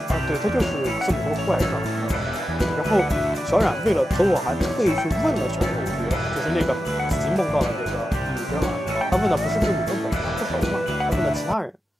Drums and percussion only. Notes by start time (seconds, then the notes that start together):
0.08 kick, open hi-hat, shaker
0.22 shaker
0.34 open hi-hat, shaker
0.59 kick, snare, open hi-hat, shaker
0.84 open hi-hat, shaker
0.97 shaker
1.09 kick, open hi-hat, shaker
1.21 shaker
1.33 open hi-hat, shaker
1.47 shaker
1.59 kick, snare, open hi-hat, shaker
1.83 open hi-hat, shaker
1.96 shaker
2.09 kick, crash, shaker
2.22 shaker
2.33 open hi-hat, shaker
2.60 kick, snare, open hi-hat, shaker
2.84 open hi-hat, shaker
2.97 shaker
3.10 kick, open hi-hat, shaker
3.23 shaker
3.35 open hi-hat, shaker
3.48 shaker
3.60 kick, snare, open hi-hat, shaker
3.86 open hi-hat, shaker
3.99 shaker
4.10 kick, open hi-hat, shaker
4.23 shaker
4.35 open hi-hat, shaker
4.48 shaker
4.61 kick, snare, open hi-hat, shaker
4.74 shaker
4.86 open hi-hat, shaker
4.99 shaker
5.10 kick, open hi-hat, shaker
5.24 shaker
5.36 open hi-hat
5.50 shaker
5.61 kick, snare, open hi-hat, shaker
5.73 shaker
5.86 open hi-hat, shaker
5.99 shaker
6.11 kick, crash, shaker
6.24 shaker
6.36 open hi-hat, shaker
6.61 kick, snare, open hi-hat, shaker
6.85 open hi-hat, shaker
6.99 shaker
7.11 kick, open hi-hat, shaker
7.24 shaker
7.36 open hi-hat
7.48 shaker
7.61 kick, snare, open hi-hat, shaker
7.86 snare, open hi-hat, shaker
8.00 shaker
8.12 kick, open hi-hat, shaker
8.26 shaker
8.37 open hi-hat, shaker
8.62 kick, snare, open hi-hat, shaker
8.87 open hi-hat, shaker
9.00 shaker
9.12 kick, open hi-hat, shaker
9.25 shaker
9.37 open hi-hat, shaker
9.50 shaker
9.61 kick, snare, open hi-hat, shaker
9.87 snare, open hi-hat, shaker
10.00 shaker
10.12 kick, crash, shaker
10.25 shaker
10.37 open hi-hat, shaker
10.61 kick, snare, open hi-hat, shaker
10.87 open hi-hat, shaker
11.00 shaker
11.11 kick, open hi-hat, shaker
11.36 open hi-hat, shaker
11.49 shaker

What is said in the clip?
啊，对，他就是这么多怪事儿啊。嗯然后小冉为了投稿，还特意去问了小学同学，就是那个自己梦到的那个女生啊。哦他问的不是这个女生本人，他不熟嘛，他问的其他人。